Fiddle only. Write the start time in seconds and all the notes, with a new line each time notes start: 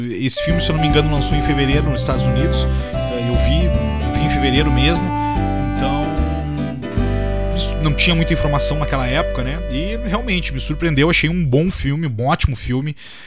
0.77 D4
1.31 D4
1.73 G3
1.99 G3
2.80 B3
2.95 C4
3.61 A3
4.02 D4
4.56 D4
4.96 D4
5.36 D4
6.97 B4